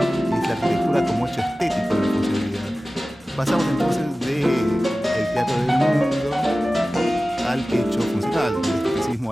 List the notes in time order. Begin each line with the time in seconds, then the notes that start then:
Already playing: C#2
0.00 F3 G3 C4 E4 E5, snare
0.12 D2, brush sweep, kick, snare
0.31 A5, muted upright bass stroke
0.42 E2 G5, kick, snare, hi-hat pedal
0.54 snare
0.62 E3 F3 G3 C4 F5, snare
0.75 A1, brush sweep, kick, snare
0.94 F3 G3 C4 E4 F5
1.06 C2, kick, snare, hi-hat pedal
1.26 snare
1.37 D#2 F#5, brush sweep, kick, snare
1.60 F5
1.69 F#2 D#5, kick, snare, hi-hat pedal
1.79 D#2
1.90 C2 G3 A3 C4 D#4, snare
2.01 F2, brush sweep, kick, snare
2.12 snare
2.23 snare
2.33 A2, kick, snare, hi-hat pedal
2.53 snare
2.64 A#2, brush sweep, kick, snare
2.76 G#2
2.85 F2, snare
2.95 G#2, kick, snare, hi-hat pedal
3.27 C#2, brush sweep, kick, snare
3.47 G#3 C4 C#4 D#4, snare
3.58 C2, kick, snare, hi-hat pedal
3.78 F#3 A#3 B3 F4, snare
3.89 G#1, brush sweep, kick, snare
4.21 F#1, kick, snare, hi-hat pedal
4.40 F3 A3 B3 E4, muted upright bass stroke, snare
4.52 G1, brush sweep, kick, snare
4.84 A1 C#5, kick, snare, hi-hat pedal
5.04 D#5, snare, ride
5.15 A#1, brush sweep
5.36 G#5
5.47 F#1, kick, snare, hi-hat pedal
5.68 F#5, snare
5.79 C#2 G#3 A#3 C#4 D#4 D#5, brush sweep, kick, snare
6.01 C#5
6.11 D#2, kick, snare, hi-hat pedal
6.31 F#5, snare
6.42 G2 A3 A#3 D4 F4 D5, brush sweep, kick, snare
6.64 D5
6.74 F2 E5, kick, snare, hi-hat pedal
6.94 A#3 B3 D#4 F4 F5, kick, ride
7.06 G2, brush sweep
7.37 A#2, kick, snare, hi-hat pedal
7.57 snare
7.68 G2 G3 A3 D4, brush sweep, kick, snare
7.72 E4
8.00 E2, kick, snare, hi-hat pedal
8.23 G#4
8.31 A1, brush sweep, kick, snare
8.36 A4
8.54 C4
8.63 G1, kick, snare, hi-hat pedal
8.67 E4
8.84 G4, snare
8.95 G#1 G#4, brush sweep, kick, snare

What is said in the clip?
es la arquitectura como hecho estético de la funcionalidad. Pasamos entonces de el teatro del mundo al hecho funcional, del esteticismo